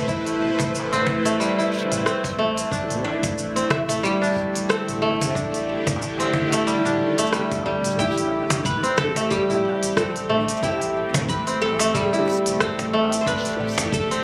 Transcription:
Already playing: G3 A3 C4 E4 B4 C5
0.08 A1 E4, kick, cabasa
0.26 open hi-hat, cabasa
0.59 A1, kick, cajon bass, cajon slap, open hi-hat, cabasa
0.75 cabasa
0.93 C4, mid tom, open hi-hat, cabasa
1.07 A1, cajon bass
1.25 A3, cajon slap, open hi-hat, cabasa
1.40 G3, cabasa
1.58 E1 E4, cabasa
1.91 A1, mid tom, open hi-hat, cabasa
2.06 C4, cross-stick, cabasa
2.24 A1, kick, cajon slap, open hi-hat, cabasa
2.39 A3
2.57 open hi-hat, cabasa
2.72 A1 D3 D4 G4, kick, cabasa
2.90 mid tom, open hi-hat, cabasa
3.05 D4
3.23 A1, kick, cajon slap, open hi-hat, cabasa
3.38 cabasa
3.56 C4, open hi-hat, cabasa
3.70 A1 E4, cajon bass, cross-stick
3.89 A3, cajon slap, mid tom, open hi-hat, cabasa
4.03 G3 G4, cabasa
4.22 E1 D4, cabasa
4.36 kick
4.55 A1, open hi-hat, cabasa
4.69 C4 A4, cross-stick, cabasa
4.87 A1, mid tom, open hi-hat, cabasa
5.02 A3
5.21 cajon bass, open hi-hat, cabasa
5.35 A1 D4, kick, cabasa
5.54 open hi-hat, cabasa
5.87 A1, kick, cajon bass, cajon slap, mid tom, open hi-hat, cabasa
6.02 cabasa
6.20 C4, open hi-hat, cabasa
6.34 A1, cajon bass
6.52 A3, cajon slap, open hi-hat, cabasa
6.67 G3, cabasa
6.85 E1 D4, mid tom, cabasa
7.18 A1 A3, open hi-hat, cabasa
7.33 G3, cross-stick, cabasa
7.51 A1, kick, cajon slap, open hi-hat, cabasa
7.66 G3, kick, cajon slap
7.84 mid tom, open hi-hat, cabasa
7.99 A1 A3 C4 E4 G4, kick, cabasa
8.18 open hi-hat, cabasa
8.50 A1, cajon bass, cajon slap, open hi-hat, cabasa
8.65 B4, kick, mid tom, cabasa
8.83 C4, open hi-hat, cabasa
8.98 A1 A4, cajon bass, cross-stick
9.16 A3, cajon slap, open hi-hat, cabasa
9.31 G3 G4, kick, cabasa
9.49 E1 E4, mid tom, cabasa
9.82 A1, open hi-hat, cabasa
9.97 C4 A4, kick, cross-stick, cabasa
10.15 A1, open hi-hat, cabasa
10.29 A3, mid tom
10.48 open hi-hat, cabasa
10.63 A1 E4 G4, kick, cabasa
10.81 open hi-hat, cabasa
11.14 A1, cajon bass, cajon slap, mid tom, open hi-hat, cabasa
11.29 B4, kick, cabasa
11.47 C4, open hi-hat, cabasa
11.62 A1 A4
11.79 A3, cajon slap, open hi-hat, cabasa
11.94 G3 G4, kick, mid tom, cabasa
12.13 E1 E4, cabasa
12.28 cajon slap
12.46 A1, open hi-hat, cabasa
12.60 C4 A4, kick, cross-stick, cabasa
12.79 A1, cajon slap, mid tom, open hi-hat, cabasa
12.93 A3
13.12 open hi-hat, cabasa
13.21 C5
13.26 A1 D3 D4 B4 E5, kick, cabasa
13.45 open hi-hat, cabasa
13.59 mid tom
13.78 A1, cajon bass, cajon slap, open hi-hat, cabasa
13.92 A4, kick, cabasa
14.11 C4, open hi-hat, cabasa

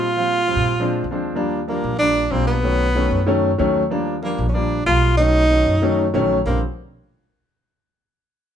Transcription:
Already playing: A#2 F4
0.16 F3 G3 C4 F4
0.48 F3 G3 C4 F4
0.56 A#2
0.80 F3 G#3 C4 D4
1.04 D#2
1.11 F3 G#3 C4 D4
1.35 F3 G3 A#3 D4
1.68 F3 G3 A#3 D4
1.84 A#1
1.99 F3 G3 A#3 D4
2.31 B1 F3 G3 A#3 C4 D4
2.47 B3
2.63 D#3 F#3 A3 C#4
2.95 D#3 F#3 A3 C#4
3.11 F#2
3.26 D#3 F#3 A3 C#4
3.58 D#2 D#3 F#3 A3 C#4
3.90 F3 G3 A#3 D4
4.22 F3 G3 A#3 D4
4.38 A#1
4.49 C#4
4.54 F3 G3 A#3 D4
4.86 B1 F3 G3 A#3 F4
5.17 D#3 F#3 A3 C#4 D#4
5.50 D#3 F#3 A3 C#4
5.66 F#2
5.82 D#3 F#3 A3 C#4
6.14 A#1 D#3 F#3 A3 C#4
6.46 A#1 D3 F3 G3 A#3 C4

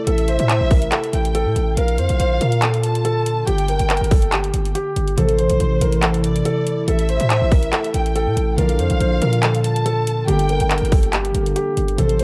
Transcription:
Already playing: C3 A3 E4
0.07 A1 A4 E5, closed hi-hat
0.18 closed hi-hat
0.28 C5, closed hi-hat
0.39 A2, closed hi-hat
0.49 C5, clap, closed hi-hat
0.61 A1
0.71 A#4, kick, open hi-hat
0.82 closed hi-hat
0.92 A4, clap, closed hi-hat
1.04 closed hi-hat
1.13 A1 G5, closed hi-hat
1.25 closed hi-hat
1.35 A4, closed hi-hat
1.46 A2
1.56 A1, closed hi-hat
1.77 A#1 D3 A#3 F4 A#4 F5, closed hi-hat
1.88 closed hi-hat
1.98 F2 C5, closed hi-hat
2.09 A#1, closed hi-hat
2.20 A#1 C5, closed hi-hat
2.41 A#2 A#4, closed hi-hat
2.52 closed hi-hat
2.62 A4, clap, closed hi-hat
2.74 closed hi-hat
2.83 A5, closed hi-hat
2.95 closed hi-hat
3.05 A4, closed hi-hat
3.26 closed hi-hat
3.46 G1 G4 G5, closed hi-hat
3.58 closed hi-hat
3.68 A#4, closed hi-hat
3.79 G1, closed hi-hat
3.90 A#4, clap, closed hi-hat
3.97 closed hi-hat
4.01 G1, closed hi-hat
4.11 A4, kick, open hi-hat
4.22 closed hi-hat
4.32 G4, clap, closed hi-hat
4.44 closed hi-hat
4.54 G1, closed hi-hat
4.65 closed hi-hat
4.75 G4, closed hi-hat
4.96 G1, closed hi-hat
5.08 closed hi-hat
5.16 A1 C3 E3 A3 E4 A4 C5, closed hi-hat
5.20 A4
5.29 closed hi-hat
5.38 C5, closed hi-hat
5.49 A1, closed hi-hat
5.60 A1 C5, closed hi-hat
5.81 A1 A#4, closed hi-hat
5.92 closed hi-hat
6.02 A4, clap, closed hi-hat
6.14 closed hi-hat
6.24 D5, closed hi-hat
6.36 closed hi-hat
6.45 A4, closed hi-hat
6.67 closed hi-hat
6.87 A1 A4 E5, closed hi-hat
6.99 closed hi-hat
7.09 C5, closed hi-hat
7.20 A2, closed hi-hat
7.30 C5, clap, closed hi-hat
7.42 A1
7.51 A#4, kick, open hi-hat
7.63 closed hi-hat
7.72 A4, clap, closed hi-hat
7.84 closed hi-hat
7.94 A1 G5, closed hi-hat
8.06 closed hi-hat
8.16 A4, closed hi-hat
8.27 A2
8.37 A1, closed hi-hat
8.56 A#1 D3 F3 A#3 F4 A#4 F5, closed hi-hat
8.60 D5
8.69 closed hi-hat
8.79 F2 C5, closed hi-hat
8.90 A#1, closed hi-hat
9.00 A#1 C5, closed hi-hat
9.22 A#2 A#4, closed hi-hat
9.33 closed hi-hat
9.43 A4, clap, closed hi-hat
9.55 closed hi-hat
9.64 A5, closed hi-hat
9.76 closed hi-hat
9.86 A4, closed hi-hat
10.07 closed hi-hat
10.26 G1 D3 G3 A#3 G4 G5, closed hi-hat
10.30 A#4
10.39 closed hi-hat
10.49 A#4, closed hi-hat
10.60 G1, closed hi-hat
10.71 A#4, clap, closed hi-hat
10.78 closed hi-hat
10.82 G1, closed hi-hat
10.92 A4, kick, open hi-hat
11.03 closed hi-hat
11.13 G4, clap, closed hi-hat
11.25 closed hi-hat
11.34 G1 D3 G3 A#3 G4 A#4, closed hi-hat
11.46 closed hi-hat
11.56 G4, closed hi-hat
11.77 G1, closed hi-hat
11.88 closed hi-hat
11.96 A1 C3 E3 A3 E4 A4 C5, closed hi-hat
12.00 A4
12.09 closed hi-hat
12.19 C5, closed hi-hat

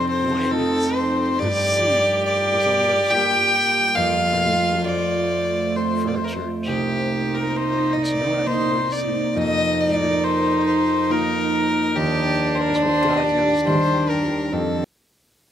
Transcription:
Already playing: F2 F3 C4 D4 D#4 G4 A4
0.09 C5
0.51 A3 D#4 F4 A4
0.96 C5
1.39 G2 G3 F4 G4 A#4 D5
2.26 D5
3.11 A#3 F4 G4 G5
3.95 F2 A3 F4 C5 F5
4.84 D5
5.75 C4 F4 A4 C5
6.07 D5
6.15 C5
6.24 A#4
6.33 C5
6.66 C2 A#3 D#4 G4
7.34 A#4
7.57 C5
7.93 D#5
8.02 D5
8.46 A#3 C4 D#4 C5
8.92 D5
9.35 F2 F3 D#4 A#4 D#5
9.81 D5
10.24 C5
10.66 C5
11.09 A#3 D#4 F4 A#4
11.95 D#2 D#3 D4 G4
12.55 C5
12.61 A#4
12.76 D5
12.82 C5
13.17 D#5
13.24 D5
13.66 D#3 G3 D4 C5
14.09 A#4
14.52 F2 C4 A4

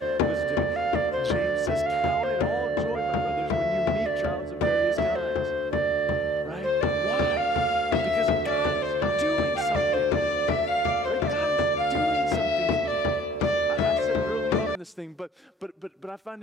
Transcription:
Already playing: D2
0.01 C5, frame drum
0.20 D5, frame drum
0.39 frame drum
0.57 frame drum
0.75 F5, frame drum
0.93 D5, frame drum
1.12 C5, frame drum
1.30 D5, frame drum
1.49 frame drum
1.67 E5, frame drum
1.85 F5, frame drum
2.04 frame drum
2.23 C5
2.41 D2 D5, frame drum
2.59 frame drum
2.77 frame drum
2.95 F5, frame drum
3.14 frame drum
3.32 frame drum
3.50 E5, frame drum
3.69 frame drum
3.87 frame drum
4.06 D5, frame drum
4.24 frame drum
4.43 frame drum
4.61 D5, frame drum
4.80 frame drum
4.97 E5, frame drum
5.15 C5, frame drum
5.36 frame drum
5.54 frame drum
5.72 D5, frame drum
5.91 frame drum
6.09 frame drum
6.28 frame drum
6.63 C5
6.81 D2 D5, frame drum
7.01 frame drum
7.19 frame drum
7.31 G5
7.37 F5, frame drum
7.56 frame drum
7.74 frame drum
7.91 E5, frame drum
7.99 F5
8.05 E5
8.10 frame drum
8.28 frame drum
8.46 D5, frame drum
8.65 frame drum
8.82 C5, frame drum
9.02 D5, frame drum
9.20 frame drum
9.38 frame drum
9.56 F5 G5, frame drum
9.61 F5
9.75 D5, frame drum
9.93 C5, frame drum
10.11 D5, frame drum
10.48 E5, frame drum
10.67 F5, frame drum
10.85 D5, frame drum
11.04 C5
11.21 D2 D5 E5, frame drum
11.27 D5
11.40 frame drum
11.59 frame drum
11.77 F5, frame drum
11.95 frame drum
12.13 F5, frame drum
12.32 E5, frame drum
12.69 frame drum
12.86 D5, frame drum
13.05 frame drum
13.23 frame drum
13.41 D5, frame drum
13.60 frame drum
13.77 E5, frame drum
13.97 C5, frame drum
14.15 frame drum
14.34 frame drum
14.52 D5, frame drum
14.59 E5
14.64 D5

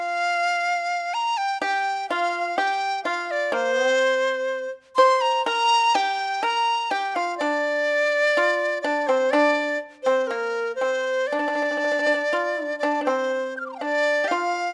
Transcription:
Already playing: F4 F5
1.14 A#5
1.37 G5
1.61 G4 G5
2.09 F4 F5
2.57 G4 G5
3.04 F4 F5
3.31 D5
3.52 A#3 C5
3.73 B3
3.86 C4
4.96 C5 C6
5.21 A#5
5.45 A#4 A#5
5.95 G4 G5
6.43 A#4 A#5
6.91 G4 G5
7.15 F4 F5
7.38 D4 D5
8.37 F4
8.82 D4 D5
9.07 C4 C5
9.31 D4 D5
10.03 C4 C5
10.27 A#3 A#4
10.75 C5
10.81 C4
11.27 D5
11.32 D4
11.39 D4
11.48 D4
11.55 D4
11.62 D4
11.71 D4
11.77 D4
11.84 D4
11.92 D4
11.99 D4
12.06 D4
12.14 D4
12.33 F4
12.64 D4
12.79 D5
12.83 D4
13.01 D4 C5
13.07 C4
13.57 F6 G6
13.66 C6 D6
13.71 A#5
13.75 F5 G5
13.80 D4 D5
14.24 G4 F5
14.31 F4

